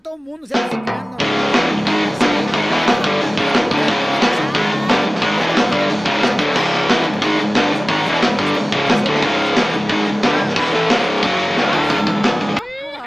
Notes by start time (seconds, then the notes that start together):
0.54 snare
0.71 high tom
0.87 mid tom
1.20 C#1 C#2 G#2 C#3, kick, open hi-hat
1.38 snare
1.53 E1 E2 B2 E3, snare, open hi-hat
1.71 C#1 C#2 G#2
1.87 G#1 G#2 D#3 G#3, kick, open hi-hat
2.03 C#1 C#2 G#2
2.19 G1 G2 D3 G3, snare, open hi-hat
2.37 C#1 C#2 G#2
2.47 snare
2.54 G#1 G#2 D#3 G#3, kick, open hi-hat
2.70 E1 E2 B2 E3, snare
2.87 C#1 C#2 G#2, snare, open hi-hat
3.04 G1 G2 D3 G3, kick
3.21 C#1 C#2 G#2, open hi-hat
3.37 C#1 C#2 G#2 C#3, kick
3.54 C#1 C#2 G#2, snare, open hi-hat
3.71 D1 D2 A2 D3, kick
3.81 snare
3.88 C#1 C#2 G#2 C#3, kick, open hi-hat
4.20 E1 E2 B2 E3, snare, open hi-hat
4.36 C#1 C#2 G#2
4.55 G#1 G#2 D#3 G#3, kick, open hi-hat
4.72 C#1 C#2 G#2
4.88 G1 G2 D3 G3, snare, open hi-hat
5.04 C#1 C#2 G#2
5.15 snare
5.22 G#1 G#2 D#3 G#3, kick, open hi-hat
5.39 E1 E2 B2 E3, snare
5.55 C#1 C#2 G#2, snare, open hi-hat
5.71 G1 G2 D3 G3, kick
5.89 C#1 C#2 G#2, open hi-hat
6.05 C#1 C#2 G#2 C#3, kick
6.22 C#1 C#2 G#2, snare, open hi-hat
6.39 D1 D2 A2 D3, kick
6.56 C#1 C#2 G#2 C#3, kick, crash
6.74 snare
6.89 E1 E2 B2 E3, snare, open hi-hat
7.06 C#1 C#2 G#2
7.21 G#1 G#2 D#3 G#3, kick, open hi-hat
7.39 C#1 C#2 G#2
7.55 G1 G2 D3 G3, snare, open hi-hat
7.72 C#1 C#2 G#2
7.89 G#1 G#2 D#3 G#3, kick, open hi-hat
8.06 E1 E2 B2 E3
8.22 C#1 C#2 G#2, snare, open hi-hat
8.39 G1 G2 D3 G3, kick
8.55 C#1 C#2 G#2, open hi-hat
8.72 C#1 C#2 G#2 C#3, kick
8.89 C#1 C#2 G#2, snare, open hi-hat
9.06 D1 D2 A2 D3, kick
9.15 snare
9.22 C#1 C#2 G#2 C#3, kick, open hi-hat
9.56 E1 E2 B2 E3, snare, open hi-hat
9.72 C#1 C#2 G#2
9.89 G#1 G#2 D#3 G#3, kick, open hi-hat
10.07 C#1 C#2 G#2
10.23 G1 G2 D3 G3, snare, open hi-hat
10.40 C#1 C#2 G#2
10.49 snare
10.56 E1 E2 B2 E3, kick, open hi-hat
10.73 A1 A2 E3 A3, snare
10.89 C#1 C#2 G#2 C#3, snare, open hi-hat
11.23 F#1 F#2 C#3 F#3, kick, open hi-hat
11.57 C#1 C#2 G#2 C#3, snare
11.73 D1 D2 A2 D3, floor tom
11.90 C#1 C#2 G#2 C#3, kick, open hi-hat
11.99 C#2 G#2
12.07 B1 C#2 G#2, kick, open hi-hat
12.15 C#2 G#2
12.23 C#1 C#2 G#2, snare, open hi-hat
12.39 C#1 C#2 G#2, open hi-hat
12.49 C#2 G#2